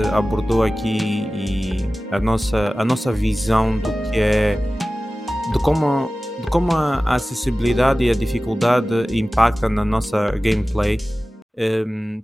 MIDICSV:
0, 0, Header, 1, 6, 480
1, 0, Start_track
1, 0, Tempo, 952381
1, 20, Time_signature, 4, 2, 24, 8
1, 5757, End_track
2, 0, Start_track
2, 0, Title_t, "Grand piano"
2, 0, Program_c, 0, 0
2, 19, Note_on_c, 0, 80, 106
2, 260, Note_on_c, 0, 79, 81
2, 267, Note_off_c, 0, 80, 0
2, 960, Note_off_c, 0, 79, 0
2, 1940, Note_on_c, 0, 75, 105
2, 2420, Note_on_c, 0, 80, 93
2, 2434, Note_off_c, 0, 75, 0
2, 2661, Note_on_c, 0, 82, 120
2, 2667, Note_off_c, 0, 80, 0
2, 5280, Note_off_c, 0, 82, 0
2, 5757, End_track
3, 0, Start_track
3, 0, Title_t, "Ambient pad"
3, 0, Program_c, 1, 92
3, 0, Note_on_c, 1, 58, 89
3, 0, Note_on_c, 1, 63, 80
3, 19, Note_on_c, 1, 70, 77
3, 19, Note_on_c, 1, 72, 98
3, 5757, Note_off_c, 1, 58, 0
3, 5757, Note_off_c, 1, 63, 0
3, 5757, Note_off_c, 1, 70, 0
3, 5757, Note_off_c, 1, 72, 0
3, 5757, End_track
4, 0, Start_track
4, 0, Title_t, "FM electric piano"
4, 0, Program_c, 2, 5
4, 0, Control_c, 2, 64, 127
4, 8, Note_on_c, 2, 56, 68
4, 18, Note_on_c, 2, 58, 63
4, 26, Control_c, 2, 64, 0
4, 28, Note_on_c, 2, 60, 62
4, 38, Note_on_c, 2, 68, 77
4, 116, Control_c, 2, 64, 127
4, 1914, Note_off_c, 2, 56, 0
4, 1919, Note_off_c, 2, 58, 0
4, 1924, Note_off_c, 2, 60, 0
4, 1927, Note_on_c, 2, 56, 66
4, 1929, Note_off_c, 2, 68, 0
4, 1937, Note_on_c, 2, 58, 60
4, 1947, Note_on_c, 2, 60, 58
4, 1957, Note_on_c, 2, 68, 76
4, 3833, Note_off_c, 2, 56, 0
4, 3838, Note_off_c, 2, 58, 0
4, 3843, Note_off_c, 2, 60, 0
4, 3848, Note_off_c, 2, 68, 0
4, 3848, Note_on_c, 2, 55, 80
4, 3858, Note_on_c, 2, 58, 73
4, 3868, Note_on_c, 2, 60, 75
4, 3878, Note_on_c, 2, 67, 87
4, 5754, Note_off_c, 2, 55, 0
4, 5757, Note_off_c, 2, 58, 0
4, 5757, Note_off_c, 2, 60, 0
4, 5757, Note_off_c, 2, 67, 0
4, 5757, End_track
5, 0, Start_track
5, 0, Title_t, "Sub bass"
5, 0, Program_c, 3, 38
5, 20, Note_on_c, 3, 32, 113
5, 360, Note_off_c, 3, 32, 0
5, 383, Note_on_c, 3, 34, 48
5, 430, Note_off_c, 3, 34, 0
5, 742, Note_on_c, 3, 34, 49
5, 789, Note_off_c, 3, 34, 0
5, 863, Note_on_c, 3, 34, 90
5, 970, Note_off_c, 3, 34, 0
5, 1580, Note_on_c, 3, 31, 87
5, 1688, Note_off_c, 3, 31, 0
5, 1703, Note_on_c, 3, 31, 93
5, 1921, Note_off_c, 3, 31, 0
5, 1940, Note_on_c, 3, 32, 106
5, 2280, Note_off_c, 3, 32, 0
5, 2305, Note_on_c, 3, 36, 46
5, 2352, Note_off_c, 3, 36, 0
5, 2663, Note_on_c, 3, 36, 49
5, 2710, Note_off_c, 3, 36, 0
5, 2779, Note_on_c, 3, 36, 95
5, 2887, Note_off_c, 3, 36, 0
5, 3383, Note_on_c, 3, 34, 49
5, 3430, Note_off_c, 3, 34, 0
5, 3501, Note_on_c, 3, 34, 99
5, 3609, Note_off_c, 3, 34, 0
5, 3743, Note_on_c, 3, 31, 87
5, 3850, Note_off_c, 3, 31, 0
5, 3863, Note_on_c, 3, 32, 112
5, 4201, Note_off_c, 3, 32, 0
5, 4223, Note_on_c, 3, 34, 48
5, 4270, Note_off_c, 3, 34, 0
5, 4583, Note_on_c, 3, 34, 47
5, 4630, Note_off_c, 3, 34, 0
5, 4703, Note_on_c, 3, 34, 90
5, 4810, Note_off_c, 3, 34, 0
5, 4823, Note_on_c, 3, 31, 106
5, 4930, Note_off_c, 3, 31, 0
5, 4943, Note_on_c, 3, 32, 91
5, 5050, Note_off_c, 3, 32, 0
5, 5183, Note_on_c, 3, 31, 95
5, 5303, Note_on_c, 3, 34, 98
5, 5310, Note_off_c, 3, 31, 0
5, 5521, Note_off_c, 3, 34, 0
5, 5543, Note_on_c, 3, 29, 90
5, 5650, Note_off_c, 3, 29, 0
5, 5757, End_track
6, 0, Start_track
6, 0, Title_t, "Drums"
6, 19, Note_on_c, 9, 36, 95
6, 19, Note_on_c, 9, 42, 66
6, 69, Note_off_c, 9, 36, 0
6, 70, Note_off_c, 9, 42, 0
6, 260, Note_on_c, 9, 42, 70
6, 310, Note_off_c, 9, 42, 0
6, 499, Note_on_c, 9, 42, 70
6, 503, Note_on_c, 9, 38, 117
6, 550, Note_off_c, 9, 42, 0
6, 553, Note_off_c, 9, 38, 0
6, 739, Note_on_c, 9, 42, 72
6, 741, Note_on_c, 9, 36, 82
6, 790, Note_off_c, 9, 42, 0
6, 791, Note_off_c, 9, 36, 0
6, 820, Note_on_c, 9, 42, 57
6, 863, Note_on_c, 9, 37, 68
6, 870, Note_off_c, 9, 42, 0
6, 899, Note_on_c, 9, 42, 44
6, 913, Note_off_c, 9, 37, 0
6, 950, Note_off_c, 9, 42, 0
6, 980, Note_on_c, 9, 42, 55
6, 1030, Note_off_c, 9, 42, 0
6, 1101, Note_on_c, 9, 36, 89
6, 1151, Note_off_c, 9, 36, 0
6, 1219, Note_on_c, 9, 42, 70
6, 1221, Note_on_c, 9, 36, 98
6, 1270, Note_off_c, 9, 42, 0
6, 1271, Note_off_c, 9, 36, 0
6, 1342, Note_on_c, 9, 37, 106
6, 1393, Note_off_c, 9, 37, 0
6, 1459, Note_on_c, 9, 42, 64
6, 1461, Note_on_c, 9, 38, 114
6, 1509, Note_off_c, 9, 42, 0
6, 1511, Note_off_c, 9, 38, 0
6, 1579, Note_on_c, 9, 36, 99
6, 1630, Note_off_c, 9, 36, 0
6, 1700, Note_on_c, 9, 46, 71
6, 1751, Note_off_c, 9, 46, 0
6, 1939, Note_on_c, 9, 36, 96
6, 1940, Note_on_c, 9, 42, 65
6, 1989, Note_off_c, 9, 36, 0
6, 1990, Note_off_c, 9, 42, 0
6, 2180, Note_on_c, 9, 42, 75
6, 2230, Note_off_c, 9, 42, 0
6, 2303, Note_on_c, 9, 36, 91
6, 2354, Note_off_c, 9, 36, 0
6, 2420, Note_on_c, 9, 42, 70
6, 2423, Note_on_c, 9, 38, 119
6, 2470, Note_off_c, 9, 42, 0
6, 2474, Note_off_c, 9, 38, 0
6, 2660, Note_on_c, 9, 42, 74
6, 2710, Note_off_c, 9, 42, 0
6, 2740, Note_on_c, 9, 42, 57
6, 2777, Note_on_c, 9, 36, 104
6, 2783, Note_on_c, 9, 37, 73
6, 2790, Note_off_c, 9, 42, 0
6, 2820, Note_on_c, 9, 42, 46
6, 2827, Note_off_c, 9, 36, 0
6, 2833, Note_off_c, 9, 37, 0
6, 2870, Note_off_c, 9, 42, 0
6, 2899, Note_on_c, 9, 42, 59
6, 2950, Note_off_c, 9, 42, 0
6, 3140, Note_on_c, 9, 42, 73
6, 3190, Note_off_c, 9, 42, 0
6, 3262, Note_on_c, 9, 36, 112
6, 3262, Note_on_c, 9, 37, 108
6, 3312, Note_off_c, 9, 36, 0
6, 3312, Note_off_c, 9, 37, 0
6, 3379, Note_on_c, 9, 42, 61
6, 3381, Note_on_c, 9, 38, 116
6, 3429, Note_off_c, 9, 42, 0
6, 3431, Note_off_c, 9, 38, 0
6, 3499, Note_on_c, 9, 36, 101
6, 3549, Note_off_c, 9, 36, 0
6, 3620, Note_on_c, 9, 42, 75
6, 3671, Note_off_c, 9, 42, 0
6, 3859, Note_on_c, 9, 42, 64
6, 3910, Note_off_c, 9, 42, 0
6, 4099, Note_on_c, 9, 42, 73
6, 4150, Note_off_c, 9, 42, 0
6, 4339, Note_on_c, 9, 42, 71
6, 4343, Note_on_c, 9, 38, 122
6, 4390, Note_off_c, 9, 42, 0
6, 4393, Note_off_c, 9, 38, 0
6, 4579, Note_on_c, 9, 42, 43
6, 4630, Note_off_c, 9, 42, 0
6, 4699, Note_on_c, 9, 42, 83
6, 4703, Note_on_c, 9, 37, 71
6, 4750, Note_off_c, 9, 42, 0
6, 4753, Note_off_c, 9, 37, 0
6, 4820, Note_on_c, 9, 42, 57
6, 4870, Note_off_c, 9, 42, 0
6, 5060, Note_on_c, 9, 42, 70
6, 5110, Note_off_c, 9, 42, 0
6, 5182, Note_on_c, 9, 37, 104
6, 5232, Note_off_c, 9, 37, 0
6, 5299, Note_on_c, 9, 42, 40
6, 5301, Note_on_c, 9, 38, 123
6, 5350, Note_off_c, 9, 42, 0
6, 5351, Note_off_c, 9, 38, 0
6, 5380, Note_on_c, 9, 42, 50
6, 5430, Note_off_c, 9, 42, 0
6, 5460, Note_on_c, 9, 42, 62
6, 5510, Note_off_c, 9, 42, 0
6, 5540, Note_on_c, 9, 46, 79
6, 5590, Note_off_c, 9, 46, 0
6, 5757, End_track
0, 0, End_of_file